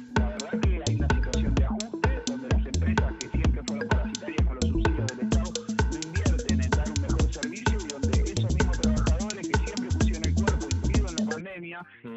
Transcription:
0.16 synth pluck A3, kick, cross-stick
0.40 closed hi-hat
0.53 synth pluck A3, low bongo
0.63 kick
0.77 synth pluck E4
0.87 fm bass A2, closed hi-hat
1.00 fm bass D2
1.10 fm bass G1, synth pluck B3, kick, cross-stick
1.23 claves
1.34 fm bass C2, synth pluck A3, closed hi-hat, low bongo
1.47 fm bass A1
1.57 fm bass A1, kick
1.70 synth pluck A3
1.80 closed hi-hat
1.94 synth pluck E4
2.04 kick, cross-stick
2.17 low bongo
2.27 synth pluck B3, closed hi-hat
2.51 synth pluck A3, kick, claves
2.74 fm bass E2, closed hi-hat
2.87 synth pluck A3
2.98 fm bass D2, kick, cross-stick, low bongo
3.11 synth pluck E4
3.21 closed hi-hat
3.34 fm bass C2
3.44 fm bass A1, synth pluck B3, kick
3.68 synth pluck A3, closed hi-hat
3.81 low bongo, claves
3.91 kick, cross-stick
4.04 synth pluck A3
4.15 closed hi-hat
4.28 synth pluck E4
4.38 kick
4.62 fm bass E2, synth pluck A3, closed hi-hat, low bongo
4.75 fm bass G1, synth pluck E4
4.85 synth pluck E4, kick, cross-stick
4.98 fm bass A2
5.09 closed hi-hat, claves
5.22 synth pluck A3
5.32 fm bass A1, synth pluck A3, kick, cabasa
5.45 cabasa
5.55 closed hi-hat, low bongo
5.69 synth pluck A3, cabasa
5.79 kick, cross-stick, cabasa
5.92 synth pluck E4, cabasa
6.02 closed hi-hat
6.16 mid tom, cabasa, claves
6.26 synth pluck B3, kick, cabasa
6.39 low bongo, cabasa
6.49 fm bass E2, synth pluck A3, closed hi-hat
6.62 cabasa
6.73 fm bass D2, kick, cross-stick, cabasa
6.86 synth pluck A3, cabasa
6.96 closed hi-hat, mid tom
7.09 fm bass C2, synth pluck E4, cabasa
7.19 fm bass A1, kick, low bongo, cabasa
7.33 cabasa
7.43 synth pluck B3, closed hi-hat, claves
7.56 cabasa
7.66 synth pluck A3, kick, cross-stick, cabasa
7.80 cabasa
7.90 closed hi-hat
8.03 synth pluck A3, mid tom, low bongo, cabasa
8.13 kick, cabasa
8.26 synth pluck E4, cabasa
8.37 fm bass A2, closed hi-hat
8.50 fm bass D2, cabasa
8.60 fm bass G1, synth pluck B3, kick, cross-stick, cabasa
8.73 cabasa, claves
8.83 fm bass C2, synth pluck A3, closed hi-hat, low bongo
8.97 fm bass A1, cabasa
9.07 fm bass A1, kick, cabasa
9.20 synth pluck A3, cabasa
9.30 closed hi-hat
9.44 synth pluck E4, cabasa
9.54 kick, cross-stick, cabasa
9.67 low bongo, cabasa
9.77 synth pluck B3, closed hi-hat
9.90 mid tom, cabasa
10.01 synth pluck A3, kick, cabasa, claves
10.14 cabasa
10.24 fm bass E2, closed hi-hat
10.37 synth pluck A3, cabasa
10.48 fm bass D2, kick, cross-stick, low bongo, cabasa
10.61 synth pluck E4, cabasa
10.71 closed hi-hat, mid tom
10.84 fm bass C2, cabasa
10.94 fm bass A1, synth pluck B3, kick, cabasa
11.08 cabasa
11.18 synth pluck A3, closed hi-hat
11.31 low bongo, cabasa, claves

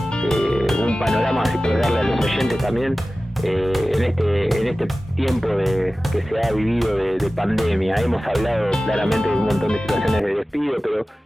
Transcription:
0.12 picked electric bass A#1, clean electric guitar D4 A#4
0.31 clean electric guitar F4 D5, cajon bass
0.49 picked electric bass C2
0.69 picked electric bass A#1, clean electric guitar D4 A#4, cajon bass, cajon slap
0.88 picked electric bass G1, clean electric guitar A3 F4
1.07 picked electric bass A1, clean electric guitar C4 A4, cajon bass
1.26 clean electric guitar C4 A4
1.45 picked electric bass A1, cajon bass, cajon slap
1.64 picked electric bass E2, clean electric guitar A#3 G4
1.83 clean electric guitar C4 A4, cajon bass
2.02 picked electric bass C2, clean electric guitar A#3 G4
2.21 picked electric bass A1, clean electric guitar G3 E4, cajon bass, cajon slap
2.40 picked electric bass A#1, clean electric guitar A#3 G4, cajon slap
2.50 cajon slap
2.59 picked electric bass C2, cajon bass
2.88 picked electric bass A1
2.98 picked electric bass G1, cajon bass, cajon slap
3.16 picked electric bass A#1
3.36 picked electric bass A1, cajon bass
3.55 picked electric bass G1
3.75 cajon bass, cajon slap
3.94 picked electric bass F1, cajon bass
4.13 picked electric bass F1, cajon slap
4.41 picked electric bass A1
4.51 picked electric bass C2, cajon bass, cajon slap
4.70 picked electric bass A1
4.90 picked electric bass G1, cajon bass
5.09 picked electric bass F1
5.28 picked electric bass A1, cajon bass, cajon slap
5.48 picked electric bass A1
5.66 picked electric bass A#1, cajon bass
5.95 picked electric bass F1
6.05 picked electric bass F2, cajon bass, cajon slap
6.24 picked electric bass D2
6.43 picked electric bass C2, cajon bass
6.62 picked electric bass A#1
6.81 cajon bass, cajon slap
7.01 picked electric bass G1
7.20 picked electric bass A1, cajon bass
7.49 picked electric bass A1
7.58 picked electric bass E2, cajon bass, cajon slap
7.78 picked electric bass G2
7.97 picked electric bass E2, cajon bass
8.15 picked electric bass D2
8.35 picked electric bass C2, cajon bass, cajon slap
8.54 picked electric bass A#1
8.73 picked electric bass C2, clean electric guitar C4 A4, cajon bass
8.93 clean electric guitar D4 A#4
9.02 picked electric bass A1
9.12 picked electric bass G1, clean electric guitar C4 A4, cajon bass, cajon slap
9.31 picked electric bass A#1
9.50 picked electric bass A1, cajon bass
9.69 picked electric bass G1, clean electric guitar E4 C5
9.89 clean electric guitar C4 A4, cajon bass, cajon slap
10.07 picked electric bass F1, clean electric guitar C4 A4, cajon bass

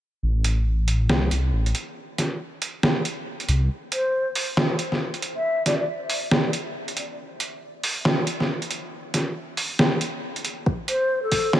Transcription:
0.23 detuned saw bass A1
0.44 closed hi-hat
0.88 closed hi-hat
1.09 detuned saw bass C2, snare
1.31 detuned saw bass C2, closed hi-hat
1.53 detuned saw bass A1
1.66 closed hi-hat
1.75 closed hi-hat
2.18 snare, closed hi-hat
2.62 closed hi-hat
2.83 snare
3.05 closed hi-hat
3.40 closed hi-hat
3.49 detuned saw bass C2, closed hi-hat
3.92 ney C5, closed hi-hat
4.35 open hi-hat
4.57 snare
4.79 closed hi-hat
4.92 snare
5.14 closed hi-hat
5.22 closed hi-hat
5.36 ney E5
5.66 ney D5, snare, closed hi-hat
5.80 ney D5
6.10 open hi-hat
6.31 snare
6.53 closed hi-hat
6.88 closed hi-hat
6.97 closed hi-hat
7.40 closed hi-hat
7.84 open hi-hat
8.05 snare
8.27 closed hi-hat
8.40 snare
8.62 closed hi-hat
8.71 closed hi-hat
9.14 snare, closed hi-hat
9.57 open hi-hat
9.79 snare
10.01 closed hi-hat
10.36 closed hi-hat
10.45 closed hi-hat
10.66 kick
10.88 ney C5, closed hi-hat
11.23 ney A4
11.32 kick, open hi-hat
11.53 snare

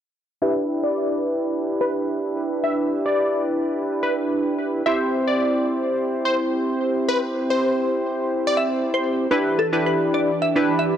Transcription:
0.42 analog polysynth D4 E4 G4 B4, digital synth lead E5
0.84 digital synth lead D5
1.81 digital synth lead B4
2.64 digital synth lead E5
3.06 digital synth lead D5
4.03 digital synth lead B4
4.86 analog polysynth C4 E4 G4 C5, digital synth lead E5
5.28 digital synth lead D5
6.25 digital synth lead C5
7.09 digital synth lead B4
7.50 digital synth lead C5
8.47 digital synth lead D5
8.57 synth pluck E5
8.94 synth pluck C5
9.31 string machine E3 D4 G4 D5, analog polysynth D4 E4 G4 B4, synth pluck B4
9.59 synth pluck A4
9.73 analog polysynth D4 E4 G4 B4
9.86 synth pluck B4
10.14 synth pluck D5
10.42 synth pluck E5
10.56 analog polysynth D4 E4 G4 B4
10.79 synth pluck E5

